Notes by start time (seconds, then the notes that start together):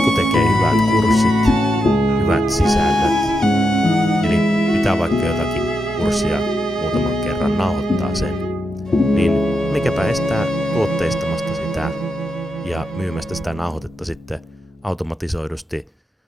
Already playing: A1 A3 C#4 C#6
0.33 A1 F#4 B5
0.71 A3 E4
1.09 A2 F#4
1.46 C#4 A5
1.85 C#2 G#4
2.25 E4
2.61 G#3 F#4 G#5
3.02 E4
3.42 G#2 C#4 F#5
3.83 E3 D#4
4.23 G#3 E4 E5
4.68 E4 F#4
5.10 B1 G#4 E5
5.55 F#4
5.99 G#3 D#5
6.46 F#4
6.92 B1
7.41 G#3
7.90 F#2
8.41 F#4
8.90 C#2 E3 C#5
8.99 C#3
9.06 G#3
9.14 E4
9.20 G#4
9.28 E5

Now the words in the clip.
kun tekee hyvät kurssit, hyvät sisällöt, eli pitää vaikka jotakin kurssia muutaman kerran nauhoittaa sen, niin mikäpä estää tuotteistamasta sitä ja myymästä sitä nauhoitetta sitten automatisoidusti